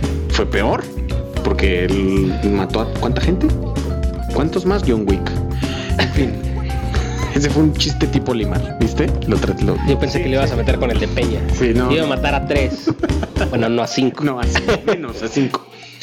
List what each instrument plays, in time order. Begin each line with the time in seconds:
0.02 fingered electric bass D#2, tine electric piano G#3 C#4 F#4 G#4 A#4, snare, closed hi-hat, high conga
0.29 fingered electric bass B1, tine electric piano B4, kick, closed hi-hat, low conga
0.42 fingered electric bass B1, muted conga
0.55 tine electric piano G#3 C#4 F#4 B4, closed hi-hat
0.70 high conga, low conga
0.84 closed hi-hat
0.97 fingered electric bass B1
1.10 fingered electric bass B1, tine electric piano C#5, closed hi-hat, low conga
1.23 muted fingered electric bass stroke
1.35 fingered electric bass C#2, tine electric piano G3 C4 F4 A#4 D#5, kick, closed hi-hat, muted conga
1.51 low conga
1.63 kick, closed hi-hat
1.77 fingered electric bass G#1
1.88 fingered electric bass C2, tine electric piano G3 C4 F4 G4, snare, closed hi-hat, high conga
2.03 low conga
2.16 fingered electric bass C#3, kick, closed hi-hat, low conga
2.30 fingered electric bass C#2, tine electric piano F5, muted conga
2.42 tine electric piano G3 C4 F4 G4, closed hi-hat
2.56 high conga, low conga
2.70 fingered electric bass G#1, closed hi-hat
2.85 tine electric piano C#5
2.95 snare, closed hi-hat, low conga
3.09 fingered electric bass C2, tine electric piano D5, high conga
3.22 fingered electric bass A#1, tine electric piano G3 C4 F4 A4, kick, closed hi-hat, muted conga
3.36 low conga
3.49 kick, closed hi-hat, low conga
3.63 fingered electric bass A1
3.75 fingered electric bass D2, tine electric piano G3 C4 F4 A4, snare, closed hi-hat, high conga
3.90 tine electric piano E5, low conga
4.03 fingered electric bass A#1, kick, closed hi-hat, low conga
4.16 fingered electric bass A#1, tine electric piano F5, muted conga
4.28 tine electric piano G3 C4 F4 A#4, closed hi-hat
4.42 high conga, low conga
4.57 closed hi-hat
4.70 fingered electric bass A#1
4.83 fingered electric bass A#1, snare, closed hi-hat, low conga
4.96 high conga
5.07 fingered electric bass F1, tine electric piano G3 C4 F4 A4 G5, kick, closed hi-hat, muted conga
5.36 closed hi-hat, low conga
5.49 fingered electric bass C2
5.62 fingered electric bass E1, tine electric piano G3 C4 F4 G4 E5, snare, closed hi-hat, high conga
5.77 low conga
5.89 fingered electric bass F2, tine electric piano F5, kick, closed hi-hat, low conga
6.03 fingered electric bass F1, muted conga, low conga
6.14 tine electric piano G3 C4 F4 C5, kick, snare, closed hi-hat
6.30 high conga, low conga
6.43 fingered electric bass C2, closed hi-hat
6.58 high conga
6.70 tine electric piano G5, closed hi-hat, low conga
6.82 fingered electric bass A#1, low conga
6.94 fingered electric bass B1, tine electric piano G#3 C#4 F#4 A#4 F#5, kick, closed hi-hat, muted conga
7.10 low conga
7.23 kick, closed hi-hat, low conga
7.35 fingered electric bass A#1
7.47 fingered electric bass D#2, tine electric piano G#3 C#4 F#4 B4, snare, closed hi-hat, high conga
7.63 low conga
7.76 fingered electric bass B1, kick, snare, closed hi-hat, low conga
7.89 fingered electric bass B1, tine electric piano F#5, muted conga
8.01 tine electric piano G#3 C#4 F#4 G#4, snare, closed hi-hat
8.16 high conga, low conga
8.29 closed hi-hat
8.42 fingered electric bass B1, tine electric piano D#5
8.55 fingered electric bass B1, closed hi-hat, low conga
8.68 tine electric piano F5, muted fingered electric bass stroke, high conga
8.80 fingered electric bass C#2, tine electric piano G3 C4 F4 A#4, kick, closed hi-hat, muted conga
8.95 low conga
9.08 kick, closed hi-hat, low conga
9.22 fingered electric bass G#1
9.33 fingered electric bass C2, tine electric piano G3 C4 F4 G4, snare, closed hi-hat, high conga
9.47 tine electric piano G5, low conga
9.61 fingered electric bass C#3, kick, closed hi-hat, low conga
9.75 fingered electric bass C#2, tine electric piano G#5, muted conga
9.86 tine electric piano C3 G3 F4 C#5, closed hi-hat
10.02 high conga, low conga
10.15 fingered electric bass G#1, closed hi-hat
10.42 closed hi-hat, low conga
10.54 fingered electric bass C2, high conga
10.67 fingered electric bass A#1, tine electric piano G3 C4 F4 A4, kick, closed hi-hat, muted conga
10.83 low conga
10.95 kick, closed hi-hat, low conga
11.08 fingered electric bass A1
11.20 fingered electric bass D2, tine electric piano G3 C4 F4 A4, snare, closed hi-hat, high conga
11.36 low conga
11.49 fingered electric bass A#1, kick, closed hi-hat, low conga
11.62 fingered electric bass A#1, muted conga
11.74 tine electric piano G3 C4 F4 C5, closed hi-hat
11.90 high conga, low conga
12.02 tine electric piano D#5, snare, closed hi-hat
12.16 fingered electric bass A#1
12.29 fingered electric bass A#1, tine electric piano F5, closed hi-hat
12.43 muted fingered electric bass stroke, high conga
12.55 fingered electric bass D#2, tine electric piano D4 D#4 G4 D#5, kick, snare, muted conga
13.08 fingered electric bass D#2, tine electric piano D4 D#4 G4, kick, snare, muted conga
13.36 fingered electric bass D#2, tine electric piano D4 D#4 G4 C5, kick, snare, muted conga
13.64 tine electric piano D5
13.91 tine electric piano F5
14.42 fingered electric bass D#2, tine electric piano G3 C4 F4 A#4, kick, crash
14.69 fingered electric bass D2, closed hi-hat